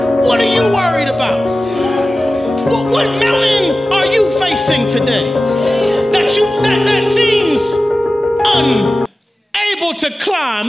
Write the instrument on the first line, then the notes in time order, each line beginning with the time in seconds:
grand piano
Already playing: A#2 A#3 C#4 F4 F#4 C#5 F#5
0.00 D#5
0.07 C#4
0.17 C#5
0.29 A#3
0.36 F#4
0.55 A#2 D#5 C#6 F#6
0.61 D#7
0.73 F#5
0.93 C#5
1.10 D#5
1.28 A#3 C#5
1.45 F#4
1.63 F4
1.75 C#4
1.80 F#4
1.97 C#5
2.17 D#5
2.22 C#4
2.34 C#5
2.45 A#3 F#4
2.66 C#3 C5
2.85 G#4
3.01 C5
3.17 G#4
3.33 C5
3.53 A#4
3.69 C5
3.86 G#4
4.02 C5
4.19 G#4
4.36 C5
4.51 G#5
4.68 C#3 C5
4.84 G#4
5.00 C4 C5
5.17 G#4
5.35 A#3 C5
5.49 A#4
5.65 C5
5.81 G#4
5.97 C5
6.12 G#4
6.27 C5
6.41 G#5
6.57 C3 A#4
6.73 G#4
6.90 A#4
7.06 G#4
7.23 A#4
7.40 G#4
7.55 A#4
7.72 G#4
7.90 A#4
8.06 G#4
8.23 A#4
8.39 G#5
8.54 C3 A#4
8.70 G#4
8.84 A#3 A#4
9.01 G#4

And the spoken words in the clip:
what are you worried about? What, what mountain are you facing today that you that, that seems unable to climb?